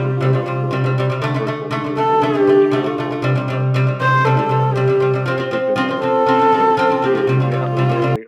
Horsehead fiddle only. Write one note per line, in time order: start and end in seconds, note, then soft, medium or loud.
0.02 0.11 F4 medium
0.10 0.19 G4 medium
0.17 0.27 F4 medium
0.26 0.37 G4 medium
0.35 0.73 F4 medium
1.97 2.25 A4 medium
2.23 2.77 G4 medium
2.76 3.25 F4 medium
4.01 4.27 C5 loud
4.25 4.75 A4 medium
4.73 5.25 G4 medium
6.00 7.07 A4 loud
7.05 7.30 G4 medium
7.29 8.16 F4 medium